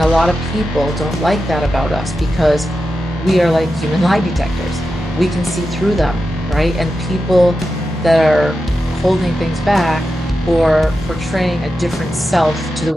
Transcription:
<<
  \new Staff \with { instrumentName = "Distorted electric guitar" } { \clef bass \time 4/4 \key e \minor \tempo 4 = 56 <e, b, e>2.~ <e, b, e>8 <e, b, e>8 | <e, b, e>2.~ <e, b, e>8 <e, b, e>8 | <e, b, e>2.~ <e, b, e>8 <e, b, e>8 | }
  \new Staff \with { instrumentName = "Fingered electric bass" } { \clef bass \time 4/4 \key e \minor e,,8 g,,8 b,,8 g,,8 b,,4 d,4 | e,,8 g,,8 b,,8 g,,8 b,,4 d,4 | e,,8 g,,8 b,,8 g,,8 b,,4 d,4 | }
  \new DrumStaff \with { instrumentName = "Drums" } \drummode { \time 4/4 <cymc bd>8. sn16 <hho sn>8 bd8 <hho bd>4 <hho sn>4 | <hho bd>16 sn8 sn16 <hho sn>8 bd8 <hho bd>4 <hho sn>4 | <hho bd>4 <hho sn>8 bd8 <hho bd>4 <hho sn>4 | }
>>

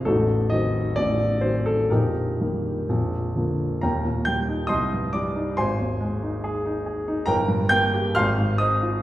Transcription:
<<
  \new Staff \with { instrumentName = "Grand piano" } { \time 2/4 \key ees \major \tempo 4 = 67 <ees' fis' a'>8 ees''8 d''8 c''16 a'16 | <ees' g' bes'>4 r4 | <bes' g'' bes''>8 <g'' g'''>8 <ees'' c''' ees'''>8 <d'' d'''>8 | <c'' aes'' c'''>2 |
<bes' g'' bes''>8 <g'' g'''>8 <f'' c''' f'''>8 <ees'' ees'''>8 | }
  \new Staff \with { instrumentName = "Grand piano" } { \clef bass \time 2/4 \key ees \major <a,,, a,,>8 <ees fis c'>8 <a,,, a,,>8 <ees fis c'>8 | <bes,,, bes,,>8 <ees g bes>8 <bes,,, bes,,>8 <d f bes>8 | <ees,, ees,>16 bes,16 g16 ees'16 c,16 g,16 g16 ees'16 | aes,,16 ees,16 aes16 ees'16 aes'16 ees'16 aes'16 ees'16 |
g,,16 g,16 bes16 g'16 aes,,16 aes,16 c'16 f'16 | }
>>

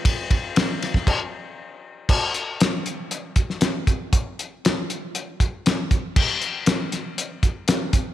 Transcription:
\new DrumStaff \with { instrumentName = "Drums" } \drummode { \time 4/4 \tempo 4 = 118 <bd cymr>8 <bd cymr>8 <cymr sn>8 <cymr sn>16 <bd sn>16 <cymc bd>4 r4 | <cymc bd>8 hh8 <hh sn>8 hh8 hh8 <hh bd>16 sn16 <hh sn>8 <hh bd>8 | <hh bd>8 hh8 <hh sn>8 hh8 hh8 <hh bd>8 <hh sn>8 <hh bd>8 | <cymc bd>8 hh8 <hh sn>8 <hh sn>8 hh8 <hh bd>8 <hh sn>8 <hh bd>8 | }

